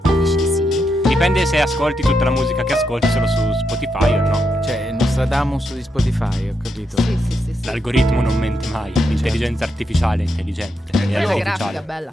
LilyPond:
<<
  \new Staff \with { instrumentName = "Clean electric guitar" } { \time 12/8 \key c \mixolydian \tempo 4. = 61 g'4. bes'4. c''4 ees''8 e''4. | e''2. r2. | r1. | }
  \new Staff \with { instrumentName = "Grand piano" } { \time 12/8 \key c \mixolydian <e' bes' a'' d'''>1. | <e' a' bes' d''>1. | <e' a' bes' e''>1. | }
  \new Staff \with { instrumentName = "Fingered electric bass" } { \clef bass \time 12/8 \key c \mixolydian e,4. c,4. bes,,4. a,,4. | g,,4. c,4. a,,4. bes,,4. | c,4. d,4. e,4. g,4. | }
  \new DrumStaff \with { instrumentName = "Drums" } \drummode { \time 12/8 <hh bd>8 hh8 hh8 <hh sn>8 hh8 hh8 <hh bd>8 hh8 hh8 <hh sn>8 hh8 hh8 | <hh bd>8 hh8 hh8 <hh sn>8 hh8 hh8 <hh bd>8 hh8 hh8 <hh sn>8 hh8 hh8 | <hh bd>8 hh8 hh8 <hh sn>8 hh8 hh8 <hh bd>8 hh8 hh8 <hh sn>8 hh8 <hh sn>8 | }
>>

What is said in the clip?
Dici di sì? Dipende se ascolti tutta la musica che ascolti solo su Spotify o no. Cioè, il Nostradamus di Spotify, ho capito. Sì, sì, sì, sì. L'algoritmo non mente mai, l'intelligenza artificiale è intelligente. Eh, è io- artificiale. bella.